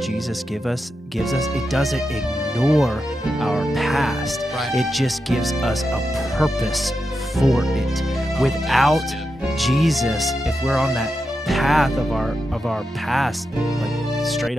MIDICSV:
0, 0, Header, 1, 5, 480
1, 0, Start_track
1, 0, Key_signature, -1, "major"
1, 0, Tempo, 515021
1, 1096, Time_signature, 4, 2, 24, 8
1, 13492, End_track
2, 0, Start_track
2, 0, Title_t, "Violin section"
2, 0, Program_c, 0, 48
2, 0, Note_on_c, 0, 72, 82
2, 630, Note_off_c, 0, 72, 0
2, 1105, Note_on_c, 0, 73, 76
2, 1548, Note_off_c, 0, 73, 0
2, 1581, Note_on_c, 0, 75, 78
2, 2059, Note_off_c, 0, 75, 0
2, 2068, Note_on_c, 0, 74, 79
2, 2538, Note_on_c, 0, 72, 73
2, 2542, Note_off_c, 0, 74, 0
2, 2770, Note_on_c, 0, 70, 74
2, 2777, Note_off_c, 0, 72, 0
2, 2884, Note_off_c, 0, 70, 0
2, 2898, Note_on_c, 0, 72, 74
2, 3010, Note_on_c, 0, 69, 82
2, 3017, Note_off_c, 0, 72, 0
2, 3491, Note_off_c, 0, 69, 0
2, 3500, Note_on_c, 0, 70, 80
2, 3730, Note_on_c, 0, 74, 81
2, 3736, Note_off_c, 0, 70, 0
2, 4210, Note_off_c, 0, 74, 0
2, 4219, Note_on_c, 0, 79, 90
2, 4694, Note_off_c, 0, 79, 0
2, 4939, Note_on_c, 0, 74, 85
2, 5381, Note_off_c, 0, 74, 0
2, 5421, Note_on_c, 0, 76, 81
2, 5887, Note_on_c, 0, 74, 85
2, 5895, Note_off_c, 0, 76, 0
2, 6368, Note_off_c, 0, 74, 0
2, 6385, Note_on_c, 0, 72, 74
2, 6616, Note_off_c, 0, 72, 0
2, 6629, Note_on_c, 0, 71, 74
2, 6738, Note_off_c, 0, 71, 0
2, 6753, Note_on_c, 0, 72, 76
2, 6861, Note_off_c, 0, 72, 0
2, 6873, Note_on_c, 0, 70, 84
2, 7308, Note_off_c, 0, 70, 0
2, 7353, Note_on_c, 0, 72, 81
2, 7582, Note_off_c, 0, 72, 0
2, 7591, Note_on_c, 0, 76, 80
2, 8063, Note_off_c, 0, 76, 0
2, 8068, Note_on_c, 0, 79, 85
2, 8544, Note_off_c, 0, 79, 0
2, 8782, Note_on_c, 0, 73, 85
2, 9229, Note_off_c, 0, 73, 0
2, 9271, Note_on_c, 0, 77, 90
2, 9746, Note_off_c, 0, 77, 0
2, 9766, Note_on_c, 0, 76, 88
2, 10474, Note_off_c, 0, 76, 0
2, 10508, Note_on_c, 0, 74, 76
2, 11441, Note_off_c, 0, 74, 0
2, 12628, Note_on_c, 0, 70, 77
2, 13064, Note_off_c, 0, 70, 0
2, 13100, Note_on_c, 0, 74, 80
2, 13492, Note_off_c, 0, 74, 0
2, 13492, End_track
3, 0, Start_track
3, 0, Title_t, "String section"
3, 0, Program_c, 1, 48
3, 1097, Note_on_c, 1, 61, 54
3, 1097, Note_on_c, 1, 65, 57
3, 2009, Note_off_c, 1, 61, 0
3, 2009, Note_off_c, 1, 65, 0
3, 2063, Note_on_c, 1, 60, 59
3, 2063, Note_on_c, 1, 62, 52
3, 2068, Note_on_c, 1, 65, 62
3, 2971, Note_off_c, 1, 60, 0
3, 2971, Note_off_c, 1, 62, 0
3, 2974, Note_off_c, 1, 65, 0
3, 3017, Note_on_c, 1, 62, 50
3, 3020, Note_on_c, 1, 69, 60
3, 3021, Note_on_c, 1, 58, 55
3, 3925, Note_off_c, 1, 62, 0
3, 3926, Note_off_c, 1, 69, 0
3, 3927, Note_off_c, 1, 58, 0
3, 3979, Note_on_c, 1, 58, 57
3, 3979, Note_on_c, 1, 62, 54
3, 3979, Note_on_c, 1, 67, 62
3, 4885, Note_off_c, 1, 58, 0
3, 4885, Note_off_c, 1, 62, 0
3, 4885, Note_off_c, 1, 67, 0
3, 4933, Note_on_c, 1, 58, 58
3, 4934, Note_on_c, 1, 60, 52
3, 4935, Note_on_c, 1, 65, 62
3, 5842, Note_off_c, 1, 58, 0
3, 5843, Note_off_c, 1, 60, 0
3, 5843, Note_off_c, 1, 65, 0
3, 5882, Note_on_c, 1, 55, 60
3, 5883, Note_on_c, 1, 59, 53
3, 5887, Note_on_c, 1, 65, 69
3, 6797, Note_off_c, 1, 55, 0
3, 6797, Note_off_c, 1, 59, 0
3, 6800, Note_off_c, 1, 65, 0
3, 6844, Note_on_c, 1, 55, 56
3, 6845, Note_on_c, 1, 64, 68
3, 6847, Note_on_c, 1, 60, 52
3, 8680, Note_off_c, 1, 55, 0
3, 8680, Note_off_c, 1, 64, 0
3, 8682, Note_off_c, 1, 60, 0
3, 8770, Note_on_c, 1, 61, 50
3, 8777, Note_on_c, 1, 65, 58
3, 9688, Note_off_c, 1, 61, 0
3, 9692, Note_off_c, 1, 65, 0
3, 9742, Note_on_c, 1, 60, 54
3, 9745, Note_on_c, 1, 62, 51
3, 9749, Note_on_c, 1, 65, 61
3, 10653, Note_off_c, 1, 60, 0
3, 10655, Note_off_c, 1, 62, 0
3, 10657, Note_off_c, 1, 65, 0
3, 10687, Note_on_c, 1, 58, 59
3, 10690, Note_on_c, 1, 65, 51
3, 10692, Note_on_c, 1, 67, 58
3, 11601, Note_off_c, 1, 58, 0
3, 11603, Note_off_c, 1, 65, 0
3, 11604, Note_off_c, 1, 67, 0
3, 11649, Note_on_c, 1, 63, 54
3, 11650, Note_on_c, 1, 57, 60
3, 11653, Note_on_c, 1, 65, 64
3, 12559, Note_off_c, 1, 63, 0
3, 12560, Note_off_c, 1, 57, 0
3, 12561, Note_off_c, 1, 65, 0
3, 12611, Note_on_c, 1, 62, 53
3, 12612, Note_on_c, 1, 81, 67
3, 13492, Note_off_c, 1, 62, 0
3, 13492, Note_off_c, 1, 81, 0
3, 13492, End_track
4, 0, Start_track
4, 0, Title_t, "Nylon-string guitar"
4, 0, Program_c, 2, 24
4, 0, Note_on_c, 2, 53, 71
4, 0, Note_on_c, 2, 55, 74
4, 0, Note_on_c, 2, 60, 79
4, 0, Note_on_c, 2, 65, 76
4, 1086, Note_off_c, 2, 55, 0
4, 1092, Note_on_c, 2, 49, 70
4, 1093, Note_off_c, 2, 60, 0
4, 1097, Note_off_c, 2, 53, 0
4, 1101, Note_on_c, 2, 53, 64
4, 1106, Note_on_c, 2, 56, 74
4, 1118, Note_off_c, 2, 65, 0
4, 1122, Note_on_c, 2, 65, 76
4, 2045, Note_off_c, 2, 49, 0
4, 2049, Note_off_c, 2, 53, 0
4, 2052, Note_off_c, 2, 56, 0
4, 2059, Note_off_c, 2, 65, 0
4, 3014, Note_on_c, 2, 50, 67
4, 3022, Note_on_c, 2, 53, 67
4, 3029, Note_on_c, 2, 58, 74
4, 3037, Note_on_c, 2, 62, 69
4, 3046, Note_on_c, 2, 69, 77
4, 3962, Note_off_c, 2, 50, 0
4, 3966, Note_off_c, 2, 53, 0
4, 3969, Note_off_c, 2, 58, 0
4, 3973, Note_off_c, 2, 62, 0
4, 3978, Note_off_c, 2, 69, 0
4, 4917, Note_on_c, 2, 48, 71
4, 4931, Note_on_c, 2, 53, 73
4, 4937, Note_on_c, 2, 58, 79
4, 4943, Note_on_c, 2, 60, 84
4, 4952, Note_on_c, 2, 65, 78
4, 5873, Note_off_c, 2, 48, 0
4, 5880, Note_off_c, 2, 53, 0
4, 5882, Note_off_c, 2, 58, 0
4, 5886, Note_off_c, 2, 60, 0
4, 5890, Note_off_c, 2, 65, 0
4, 6837, Note_on_c, 2, 48, 66
4, 6845, Note_on_c, 2, 52, 71
4, 6858, Note_on_c, 2, 55, 68
4, 6868, Note_on_c, 2, 60, 69
4, 6870, Note_on_c, 2, 64, 69
4, 8752, Note_off_c, 2, 48, 0
4, 8756, Note_on_c, 2, 49, 65
4, 8765, Note_off_c, 2, 52, 0
4, 8769, Note_on_c, 2, 53, 70
4, 8774, Note_off_c, 2, 55, 0
4, 8779, Note_off_c, 2, 60, 0
4, 8779, Note_on_c, 2, 56, 70
4, 8780, Note_off_c, 2, 64, 0
4, 8794, Note_on_c, 2, 65, 72
4, 9720, Note_off_c, 2, 49, 0
4, 9731, Note_off_c, 2, 56, 0
4, 10205, Note_off_c, 2, 53, 0
4, 10205, Note_off_c, 2, 65, 0
4, 10689, Note_on_c, 2, 50, 69
4, 10701, Note_on_c, 2, 53, 72
4, 10707, Note_on_c, 2, 58, 72
4, 10721, Note_on_c, 2, 67, 76
4, 10722, Note_on_c, 2, 62, 74
4, 11641, Note_off_c, 2, 50, 0
4, 11646, Note_off_c, 2, 53, 0
4, 11649, Note_off_c, 2, 58, 0
4, 11657, Note_off_c, 2, 62, 0
4, 11657, Note_off_c, 2, 67, 0
4, 12603, Note_on_c, 2, 50, 73
4, 12637, Note_on_c, 2, 62, 81
4, 12640, Note_on_c, 2, 65, 83
4, 13492, Note_off_c, 2, 50, 0
4, 13492, Note_off_c, 2, 62, 0
4, 13492, Note_off_c, 2, 65, 0
4, 13492, End_track
5, 0, Start_track
5, 0, Title_t, "Upright bass"
5, 0, Program_c, 3, 32
5, 0, Note_on_c, 3, 41, 65
5, 1005, Note_off_c, 3, 41, 0
5, 1096, Note_on_c, 3, 37, 60
5, 2008, Note_off_c, 3, 37, 0
5, 2068, Note_on_c, 3, 38, 64
5, 2974, Note_off_c, 3, 38, 0
5, 3026, Note_on_c, 3, 38, 66
5, 3930, Note_off_c, 3, 38, 0
5, 3976, Note_on_c, 3, 31, 63
5, 4883, Note_off_c, 3, 31, 0
5, 4927, Note_on_c, 3, 36, 65
5, 5840, Note_off_c, 3, 36, 0
5, 5897, Note_on_c, 3, 31, 66
5, 6805, Note_off_c, 3, 31, 0
5, 6844, Note_on_c, 3, 36, 67
5, 8680, Note_off_c, 3, 36, 0
5, 8775, Note_on_c, 3, 37, 60
5, 9691, Note_off_c, 3, 37, 0
5, 9744, Note_on_c, 3, 38, 61
5, 10654, Note_off_c, 3, 38, 0
5, 10707, Note_on_c, 3, 31, 68
5, 11612, Note_off_c, 3, 31, 0
5, 11655, Note_on_c, 3, 41, 67
5, 12562, Note_off_c, 3, 41, 0
5, 12610, Note_on_c, 3, 34, 69
5, 13492, Note_off_c, 3, 34, 0
5, 13492, End_track
0, 0, End_of_file